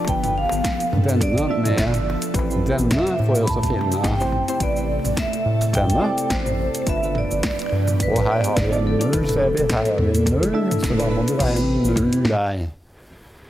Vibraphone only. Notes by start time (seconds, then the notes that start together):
0.09 G5
0.38 F5
1.22 D5
2.93 E5
3.43 B5
3.49 A5
4.07 G5
4.63 D5
5.19 E5
5.75 G5
6.33 C5
6.89 E5
7.18 D5
7.46 D5
8.03 B4
8.32 D5
8.59 D5
8.87 A4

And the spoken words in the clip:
denne med denne for å finne denne. Og her har vi en null, ser vi. Her har vi en null, så da må det være en null der.